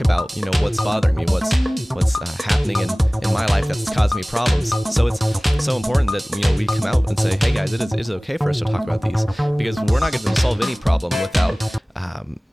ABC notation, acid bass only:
X:1
M:4/4
L:1/16
Q:"Swing 16ths" 1/4=122
K:Am
V:1 name="Acid bass" clef=bass
A,, z3 D, A,, A,, A, A,, A,, G, A, C2 A,, C, | A,, z3 D, A,, A,, A, A,, A,, A,, G,, D,2 A,, A, | A,, z3 D, A,, A,, A, A,, A,, A,, G,, D,2 A,, A, | A,, z3 D, A,, A,, A, A,, A,, A,, G,, D,2 A,, A, |
A,, z3 D, A,, A,, A, A,, A,, A,, G,, D,2 A,, A, | A,, A,,, C, A,, A,, G,, z2 A, z C, z A, G,, A,, A,, |]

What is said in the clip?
about you know what's bothering me, what's what's uh, happening in, in my life that's causing me problems. So it's so important that you know we come out and say, hey guys, it is it is okay for us to talk about these because we're not going to solve any problem without um,